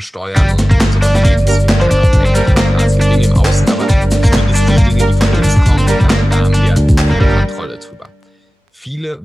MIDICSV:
0, 0, Header, 1, 7, 480
1, 0, Start_track
1, 0, Key_signature, -2, "minor"
1, 0, Tempo, 441176
1, 397, Time_signature, 4, 2, 24, 8
1, 9738, End_track
2, 0, Start_track
2, 0, Title_t, "Kalimba"
2, 0, Program_c, 0, 108
2, 1111, Note_on_c, 0, 74, 89
2, 1201, Note_off_c, 0, 74, 0
2, 1255, Note_on_c, 0, 74, 82
2, 1321, Note_off_c, 0, 74, 0
2, 1971, Note_on_c, 0, 72, 93
2, 2638, Note_off_c, 0, 72, 0
2, 9738, End_track
3, 0, Start_track
3, 0, Title_t, "Analog synth pad"
3, 0, Program_c, 1, 89
3, 394, Note_on_c, 1, 62, 79
3, 395, Note_on_c, 1, 74, 94
3, 396, Note_on_c, 1, 70, 75
3, 399, Note_on_c, 1, 55, 86
3, 7792, Note_off_c, 1, 62, 0
3, 7793, Note_off_c, 1, 70, 0
3, 7793, Note_off_c, 1, 74, 0
3, 7794, Note_off_c, 1, 55, 0
3, 9738, End_track
4, 0, Start_track
4, 0, Title_t, "Horn section"
4, 0, Program_c, 2, 61
4, 1595, Note_on_c, 2, 58, 94
4, 1595, Note_on_c, 2, 67, 85
4, 1596, Note_on_c, 2, 62, 89
4, 1596, Note_on_c, 2, 70, 100
4, 1693, Note_off_c, 2, 58, 0
4, 1693, Note_off_c, 2, 67, 0
4, 1693, Note_off_c, 2, 70, 0
4, 1694, Note_off_c, 2, 62, 0
4, 2555, Note_on_c, 2, 58, 89
4, 2555, Note_on_c, 2, 62, 83
4, 2556, Note_on_c, 2, 67, 81
4, 2556, Note_on_c, 2, 70, 100
4, 2653, Note_off_c, 2, 58, 0
4, 2653, Note_off_c, 2, 62, 0
4, 2654, Note_off_c, 2, 67, 0
4, 2654, Note_off_c, 2, 70, 0
4, 4132, Note_on_c, 2, 58, 83
4, 4132, Note_on_c, 2, 62, 75
4, 4132, Note_on_c, 2, 67, 77
4, 4133, Note_on_c, 2, 70, 89
4, 4207, Note_off_c, 2, 58, 0
4, 4207, Note_off_c, 2, 62, 0
4, 4208, Note_off_c, 2, 67, 0
4, 4208, Note_off_c, 2, 70, 0
4, 5439, Note_on_c, 2, 58, 99
4, 5439, Note_on_c, 2, 62, 93
4, 5439, Note_on_c, 2, 70, 113
4, 5440, Note_on_c, 2, 67, 90
4, 5535, Note_off_c, 2, 58, 0
4, 5535, Note_off_c, 2, 62, 0
4, 5535, Note_off_c, 2, 70, 0
4, 5536, Note_off_c, 2, 67, 0
4, 6399, Note_on_c, 2, 67, 86
4, 6399, Note_on_c, 2, 70, 104
4, 6400, Note_on_c, 2, 58, 93
4, 6400, Note_on_c, 2, 62, 85
4, 6495, Note_off_c, 2, 62, 0
4, 6495, Note_off_c, 2, 67, 0
4, 6495, Note_off_c, 2, 70, 0
4, 6496, Note_off_c, 2, 58, 0
4, 7836, Note_on_c, 2, 58, 83
4, 7836, Note_on_c, 2, 62, 79
4, 7836, Note_on_c, 2, 67, 80
4, 7837, Note_on_c, 2, 70, 97
4, 8021, Note_off_c, 2, 58, 0
4, 8021, Note_off_c, 2, 62, 0
4, 8021, Note_off_c, 2, 67, 0
4, 8021, Note_off_c, 2, 70, 0
4, 9738, End_track
5, 0, Start_track
5, 0, Title_t, "Overdriven electric guitar"
5, 0, Program_c, 3, 29
5, 391, Note_on_c, 3, 55, 83
5, 523, Note_off_c, 3, 55, 0
5, 770, Note_on_c, 3, 58, 102
5, 839, Note_off_c, 3, 58, 0
5, 1110, Note_on_c, 3, 62, 73
5, 1235, Note_off_c, 3, 62, 0
5, 1249, Note_on_c, 3, 55, 105
5, 1345, Note_off_c, 3, 55, 0
5, 1353, Note_on_c, 3, 58, 87
5, 1443, Note_off_c, 3, 58, 0
5, 1969, Note_on_c, 3, 53, 97
5, 2011, Note_off_c, 3, 53, 0
5, 2073, Note_on_c, 3, 62, 77
5, 2437, Note_off_c, 3, 62, 0
5, 2450, Note_on_c, 3, 60, 101
5, 2519, Note_off_c, 3, 60, 0
5, 2553, Note_on_c, 3, 55, 103
5, 2677, Note_off_c, 3, 55, 0
5, 2689, Note_on_c, 3, 55, 103
5, 2731, Note_off_c, 3, 55, 0
5, 2795, Note_on_c, 3, 58, 85
5, 2884, Note_off_c, 3, 58, 0
5, 3034, Note_on_c, 3, 58, 99
5, 3089, Note_off_c, 3, 58, 0
5, 3276, Note_on_c, 3, 62, 88
5, 3405, Note_off_c, 3, 62, 0
5, 4235, Note_on_c, 3, 55, 82
5, 4365, Note_off_c, 3, 55, 0
5, 4611, Note_on_c, 3, 58, 99
5, 4680, Note_off_c, 3, 58, 0
5, 4955, Note_on_c, 3, 62, 79
5, 5078, Note_off_c, 3, 62, 0
5, 5089, Note_on_c, 3, 55, 107
5, 5185, Note_off_c, 3, 55, 0
5, 5194, Note_on_c, 3, 58, 88
5, 5284, Note_off_c, 3, 58, 0
5, 5806, Note_on_c, 3, 53, 100
5, 5850, Note_off_c, 3, 53, 0
5, 5911, Note_on_c, 3, 62, 81
5, 6276, Note_off_c, 3, 62, 0
5, 6289, Note_on_c, 3, 60, 102
5, 6359, Note_off_c, 3, 60, 0
5, 6397, Note_on_c, 3, 55, 105
5, 6514, Note_off_c, 3, 55, 0
5, 6527, Note_on_c, 3, 55, 105
5, 6571, Note_off_c, 3, 55, 0
5, 6634, Note_on_c, 3, 58, 88
5, 6724, Note_off_c, 3, 58, 0
5, 6876, Note_on_c, 3, 58, 102
5, 6929, Note_off_c, 3, 58, 0
5, 7114, Note_on_c, 3, 62, 89
5, 7244, Note_off_c, 3, 62, 0
5, 7731, Note_on_c, 3, 58, 75
5, 7826, Note_off_c, 3, 58, 0
5, 7836, Note_on_c, 3, 55, 93
5, 8060, Note_off_c, 3, 55, 0
5, 9738, End_track
6, 0, Start_track
6, 0, Title_t, "Fingered electric bass"
6, 0, Program_c, 4, 33
6, 396, Note_on_c, 4, 31, 102
6, 2010, Note_off_c, 4, 31, 0
6, 2075, Note_on_c, 4, 31, 91
6, 2233, Note_off_c, 4, 31, 0
6, 2317, Note_on_c, 4, 31, 102
6, 2607, Note_off_c, 4, 31, 0
6, 2692, Note_on_c, 4, 31, 97
6, 3931, Note_off_c, 4, 31, 0
6, 4237, Note_on_c, 4, 31, 103
6, 5851, Note_off_c, 4, 31, 0
6, 5915, Note_on_c, 4, 31, 91
6, 6073, Note_off_c, 4, 31, 0
6, 6159, Note_on_c, 4, 31, 102
6, 6447, Note_off_c, 4, 31, 0
6, 6535, Note_on_c, 4, 31, 97
6, 7351, Note_off_c, 4, 31, 0
6, 7357, Note_on_c, 4, 38, 92
6, 7731, Note_on_c, 4, 29, 98
6, 7747, Note_off_c, 4, 38, 0
6, 7831, Note_off_c, 4, 29, 0
6, 7838, Note_on_c, 4, 31, 98
6, 8061, Note_off_c, 4, 31, 0
6, 9738, End_track
7, 0, Start_track
7, 0, Title_t, "Drums"
7, 394, Note_on_c, 9, 82, 41
7, 397, Note_on_c, 9, 36, 121
7, 397, Note_on_c, 9, 42, 97
7, 503, Note_off_c, 9, 82, 0
7, 505, Note_off_c, 9, 36, 0
7, 506, Note_off_c, 9, 42, 0
7, 532, Note_on_c, 9, 82, 29
7, 635, Note_off_c, 9, 82, 0
7, 635, Note_on_c, 9, 82, 80
7, 637, Note_on_c, 9, 38, 52
7, 637, Note_on_c, 9, 42, 71
7, 744, Note_off_c, 9, 82, 0
7, 746, Note_off_c, 9, 38, 0
7, 746, Note_off_c, 9, 42, 0
7, 772, Note_on_c, 9, 36, 97
7, 772, Note_on_c, 9, 82, 34
7, 876, Note_on_c, 9, 38, 118
7, 876, Note_on_c, 9, 42, 91
7, 877, Note_off_c, 9, 82, 0
7, 877, Note_on_c, 9, 39, 107
7, 877, Note_on_c, 9, 82, 45
7, 881, Note_off_c, 9, 36, 0
7, 985, Note_off_c, 9, 38, 0
7, 985, Note_off_c, 9, 42, 0
7, 986, Note_off_c, 9, 39, 0
7, 986, Note_off_c, 9, 82, 0
7, 1115, Note_on_c, 9, 46, 84
7, 1118, Note_on_c, 9, 82, 76
7, 1224, Note_off_c, 9, 46, 0
7, 1227, Note_off_c, 9, 82, 0
7, 1251, Note_on_c, 9, 38, 46
7, 1253, Note_on_c, 9, 82, 37
7, 1356, Note_on_c, 9, 42, 91
7, 1357, Note_on_c, 9, 36, 116
7, 1359, Note_off_c, 9, 82, 0
7, 1359, Note_on_c, 9, 82, 46
7, 1360, Note_off_c, 9, 38, 0
7, 1465, Note_off_c, 9, 36, 0
7, 1465, Note_off_c, 9, 42, 0
7, 1467, Note_off_c, 9, 82, 0
7, 1495, Note_on_c, 9, 82, 29
7, 1596, Note_on_c, 9, 42, 70
7, 1599, Note_off_c, 9, 82, 0
7, 1599, Note_on_c, 9, 82, 82
7, 1705, Note_off_c, 9, 42, 0
7, 1708, Note_off_c, 9, 82, 0
7, 1736, Note_on_c, 9, 82, 35
7, 1838, Note_on_c, 9, 38, 115
7, 1838, Note_on_c, 9, 42, 83
7, 1840, Note_off_c, 9, 82, 0
7, 1840, Note_on_c, 9, 39, 111
7, 1840, Note_on_c, 9, 82, 45
7, 1947, Note_off_c, 9, 38, 0
7, 1947, Note_off_c, 9, 42, 0
7, 1949, Note_off_c, 9, 39, 0
7, 1949, Note_off_c, 9, 82, 0
7, 1971, Note_on_c, 9, 42, 44
7, 2076, Note_off_c, 9, 42, 0
7, 2076, Note_on_c, 9, 42, 71
7, 2080, Note_on_c, 9, 82, 80
7, 2185, Note_off_c, 9, 42, 0
7, 2189, Note_off_c, 9, 82, 0
7, 2212, Note_on_c, 9, 36, 100
7, 2217, Note_on_c, 9, 82, 35
7, 2316, Note_on_c, 9, 42, 95
7, 2317, Note_off_c, 9, 36, 0
7, 2317, Note_on_c, 9, 36, 120
7, 2323, Note_off_c, 9, 82, 0
7, 2323, Note_on_c, 9, 82, 44
7, 2425, Note_off_c, 9, 42, 0
7, 2426, Note_off_c, 9, 36, 0
7, 2431, Note_off_c, 9, 82, 0
7, 2456, Note_on_c, 9, 82, 31
7, 2557, Note_on_c, 9, 42, 66
7, 2560, Note_off_c, 9, 82, 0
7, 2560, Note_on_c, 9, 82, 85
7, 2666, Note_off_c, 9, 42, 0
7, 2669, Note_off_c, 9, 82, 0
7, 2692, Note_on_c, 9, 36, 103
7, 2693, Note_on_c, 9, 82, 32
7, 2796, Note_on_c, 9, 38, 123
7, 2796, Note_on_c, 9, 42, 88
7, 2799, Note_off_c, 9, 82, 0
7, 2799, Note_on_c, 9, 39, 115
7, 2799, Note_on_c, 9, 82, 47
7, 2801, Note_off_c, 9, 36, 0
7, 2905, Note_off_c, 9, 38, 0
7, 2905, Note_off_c, 9, 42, 0
7, 2908, Note_off_c, 9, 39, 0
7, 2908, Note_off_c, 9, 82, 0
7, 3037, Note_on_c, 9, 42, 72
7, 3039, Note_on_c, 9, 82, 78
7, 3146, Note_off_c, 9, 42, 0
7, 3147, Note_off_c, 9, 82, 0
7, 3174, Note_on_c, 9, 82, 36
7, 3277, Note_on_c, 9, 42, 89
7, 3278, Note_off_c, 9, 82, 0
7, 3278, Note_on_c, 9, 82, 46
7, 3386, Note_off_c, 9, 42, 0
7, 3387, Note_off_c, 9, 82, 0
7, 3409, Note_on_c, 9, 82, 30
7, 3513, Note_off_c, 9, 82, 0
7, 3513, Note_on_c, 9, 82, 76
7, 3518, Note_on_c, 9, 42, 67
7, 3622, Note_off_c, 9, 82, 0
7, 3627, Note_off_c, 9, 42, 0
7, 3649, Note_on_c, 9, 82, 34
7, 3653, Note_on_c, 9, 36, 96
7, 3755, Note_off_c, 9, 82, 0
7, 3755, Note_on_c, 9, 39, 108
7, 3755, Note_on_c, 9, 82, 47
7, 3758, Note_on_c, 9, 42, 84
7, 3762, Note_off_c, 9, 36, 0
7, 3863, Note_off_c, 9, 39, 0
7, 3863, Note_off_c, 9, 82, 0
7, 3866, Note_off_c, 9, 42, 0
7, 3994, Note_on_c, 9, 82, 78
7, 3997, Note_on_c, 9, 38, 116
7, 3997, Note_on_c, 9, 42, 71
7, 4103, Note_off_c, 9, 82, 0
7, 4106, Note_off_c, 9, 38, 0
7, 4106, Note_off_c, 9, 42, 0
7, 4127, Note_on_c, 9, 82, 33
7, 4133, Note_on_c, 9, 38, 41
7, 4232, Note_off_c, 9, 82, 0
7, 4232, Note_on_c, 9, 82, 42
7, 4237, Note_on_c, 9, 42, 94
7, 4238, Note_on_c, 9, 36, 116
7, 4241, Note_off_c, 9, 38, 0
7, 4341, Note_off_c, 9, 82, 0
7, 4346, Note_off_c, 9, 36, 0
7, 4346, Note_off_c, 9, 42, 0
7, 4369, Note_on_c, 9, 82, 29
7, 4473, Note_off_c, 9, 82, 0
7, 4473, Note_on_c, 9, 82, 82
7, 4479, Note_on_c, 9, 38, 52
7, 4479, Note_on_c, 9, 42, 66
7, 4581, Note_off_c, 9, 82, 0
7, 4588, Note_off_c, 9, 38, 0
7, 4588, Note_off_c, 9, 42, 0
7, 4608, Note_on_c, 9, 82, 32
7, 4614, Note_on_c, 9, 36, 102
7, 4714, Note_off_c, 9, 82, 0
7, 4714, Note_on_c, 9, 39, 117
7, 4714, Note_on_c, 9, 82, 46
7, 4716, Note_on_c, 9, 38, 113
7, 4716, Note_on_c, 9, 42, 94
7, 4722, Note_off_c, 9, 36, 0
7, 4823, Note_off_c, 9, 39, 0
7, 4823, Note_off_c, 9, 82, 0
7, 4825, Note_off_c, 9, 38, 0
7, 4825, Note_off_c, 9, 42, 0
7, 4956, Note_on_c, 9, 82, 78
7, 4959, Note_on_c, 9, 46, 85
7, 5064, Note_off_c, 9, 82, 0
7, 5068, Note_off_c, 9, 46, 0
7, 5089, Note_on_c, 9, 82, 33
7, 5095, Note_on_c, 9, 38, 45
7, 5195, Note_off_c, 9, 82, 0
7, 5195, Note_on_c, 9, 82, 44
7, 5200, Note_on_c, 9, 36, 111
7, 5201, Note_on_c, 9, 42, 89
7, 5204, Note_off_c, 9, 38, 0
7, 5304, Note_off_c, 9, 82, 0
7, 5308, Note_off_c, 9, 36, 0
7, 5309, Note_off_c, 9, 42, 0
7, 5330, Note_on_c, 9, 82, 29
7, 5433, Note_off_c, 9, 82, 0
7, 5433, Note_on_c, 9, 82, 80
7, 5438, Note_on_c, 9, 42, 73
7, 5542, Note_off_c, 9, 82, 0
7, 5547, Note_off_c, 9, 42, 0
7, 5571, Note_on_c, 9, 82, 34
7, 5675, Note_off_c, 9, 82, 0
7, 5675, Note_on_c, 9, 39, 113
7, 5675, Note_on_c, 9, 82, 46
7, 5678, Note_on_c, 9, 38, 122
7, 5678, Note_on_c, 9, 42, 92
7, 5784, Note_off_c, 9, 39, 0
7, 5784, Note_off_c, 9, 82, 0
7, 5786, Note_off_c, 9, 38, 0
7, 5786, Note_off_c, 9, 42, 0
7, 5815, Note_on_c, 9, 42, 47
7, 5916, Note_on_c, 9, 82, 77
7, 5919, Note_off_c, 9, 42, 0
7, 5919, Note_on_c, 9, 42, 73
7, 6024, Note_off_c, 9, 82, 0
7, 6028, Note_off_c, 9, 42, 0
7, 6050, Note_on_c, 9, 82, 35
7, 6054, Note_on_c, 9, 36, 101
7, 6156, Note_off_c, 9, 82, 0
7, 6156, Note_on_c, 9, 42, 97
7, 6156, Note_on_c, 9, 82, 41
7, 6159, Note_off_c, 9, 36, 0
7, 6159, Note_on_c, 9, 36, 118
7, 6264, Note_off_c, 9, 82, 0
7, 6265, Note_off_c, 9, 42, 0
7, 6267, Note_off_c, 9, 36, 0
7, 6290, Note_on_c, 9, 82, 31
7, 6395, Note_off_c, 9, 82, 0
7, 6395, Note_on_c, 9, 82, 77
7, 6398, Note_on_c, 9, 42, 68
7, 6504, Note_off_c, 9, 82, 0
7, 6507, Note_off_c, 9, 42, 0
7, 6533, Note_on_c, 9, 82, 32
7, 6534, Note_on_c, 9, 36, 104
7, 6636, Note_on_c, 9, 38, 117
7, 6636, Note_on_c, 9, 42, 88
7, 6639, Note_off_c, 9, 82, 0
7, 6639, Note_on_c, 9, 39, 117
7, 6639, Note_on_c, 9, 82, 46
7, 6643, Note_off_c, 9, 36, 0
7, 6745, Note_off_c, 9, 38, 0
7, 6745, Note_off_c, 9, 42, 0
7, 6747, Note_off_c, 9, 39, 0
7, 6747, Note_off_c, 9, 82, 0
7, 6877, Note_on_c, 9, 42, 74
7, 6880, Note_on_c, 9, 82, 71
7, 6986, Note_off_c, 9, 42, 0
7, 6988, Note_off_c, 9, 82, 0
7, 7015, Note_on_c, 9, 82, 34
7, 7118, Note_on_c, 9, 42, 89
7, 7119, Note_off_c, 9, 82, 0
7, 7119, Note_on_c, 9, 82, 44
7, 7227, Note_off_c, 9, 42, 0
7, 7227, Note_off_c, 9, 82, 0
7, 7250, Note_on_c, 9, 82, 29
7, 7356, Note_on_c, 9, 42, 70
7, 7358, Note_off_c, 9, 82, 0
7, 7358, Note_on_c, 9, 82, 73
7, 7465, Note_off_c, 9, 42, 0
7, 7467, Note_off_c, 9, 82, 0
7, 7493, Note_on_c, 9, 36, 97
7, 7495, Note_on_c, 9, 82, 33
7, 7597, Note_off_c, 9, 82, 0
7, 7597, Note_on_c, 9, 39, 121
7, 7597, Note_on_c, 9, 42, 83
7, 7597, Note_on_c, 9, 82, 44
7, 7602, Note_off_c, 9, 36, 0
7, 7705, Note_off_c, 9, 42, 0
7, 7706, Note_off_c, 9, 39, 0
7, 7706, Note_off_c, 9, 82, 0
7, 7838, Note_on_c, 9, 36, 113
7, 7947, Note_off_c, 9, 36, 0
7, 9738, End_track
0, 0, End_of_file